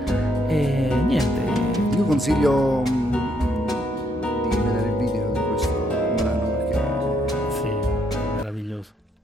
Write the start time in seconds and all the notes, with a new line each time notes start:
0.05 G#1 G#2 E3 B3 F#4 G#4, kick, cross-stick, closed hi-hat
0.09 B3 D#4 B4 D#5
0.35 closed hi-hat
0.62 C#4, closed hi-hat
0.90 B1 B3 F#4 A#4, kick, closed hi-hat
1.16 G#1 G#3 F#4 A#4, kick, snare
1.46 B3 F#4 A#4
1.51 A#3
1.56 high tom
1.74 G#3, mid tom
1.92 mid tom
2.12 floor tom
2.29 G#1 G#3 B3 F#4 A#4, kick, closed hi-hat
2.57 closed hi-hat
2.86 cross-stick, closed hi-hat
3.12 D#2 B3 F#4 A#4, closed hi-hat
3.39 D#2 D#3 B4, kick, closed hi-hat
3.68 B3 D#4 F#4 A#4, cross-stick, closed hi-hat
3.97 F#4, closed hi-hat
4.22 B3 F#4 A#4, closed hi-hat
4.50 G#1 G#3 B3 F#4 A#4 B4, kick, cross-stick, closed hi-hat
4.74 C#5
4.80 closed hi-hat
4.90 B4
5.07 A#4, closed hi-hat
5.34 D#2 B3 F#4 G#4 A#4, closed hi-hat
5.62 D#2 D#3, kick, cross-stick, closed hi-hat
5.66 F#4
5.90 F3 C4 E4 D#5, closed hi-hat
6.18 D2 D5, cross-stick, closed hi-hat
6.45 C5, closed hi-hat
6.73 C#2 C#3 E3 B3 D#4 C#5, kick, closed hi-hat
7.00 G#4, closed hi-hat
7.28 E3 B3 D#4, cross-stick, closed hi-hat
7.55 G#1, closed hi-hat
7.83 G#1, kick, closed hi-hat
7.87 G#2
8.11 E3 B3 D#4, cross-stick, closed hi-hat
8.38 closed hi-hat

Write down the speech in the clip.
E niente, Io consiglio mm, di vedere il video di questo brano perché sì, è meraviglioso.